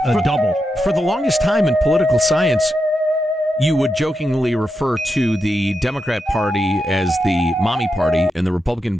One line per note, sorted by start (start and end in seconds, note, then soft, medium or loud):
0.07 0.26 F5 medium
0.25 0.39 F#5 medium
0.37 0.53 D#5 medium
0.52 0.65 C#5 medium
0.63 0.78 C5 medium
0.77 0.88 C#5 medium
0.86 1.01 D#5 medium
1.00 1.15 F5 medium
1.13 3.93 D#5 medium
4.97 8.30 D#7 soft
6.26 7.10 G#5 medium
7.08 7.27 F#5 medium
7.25 7.40 F5 medium
7.39 7.54 G#5 medium
7.53 7.64 F#5 medium
7.62 7.73 F5 medium
7.74 7.78 F#5 medium
7.74 7.83 G#5 medium
7.81 7.88 F#5 medium
7.87 7.99 F5 medium
8.00 8.30 D#5 medium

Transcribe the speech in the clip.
A For- double. For the longest time in political science, you would jokingly refer to the Democrat Party as the mommy party and the Republican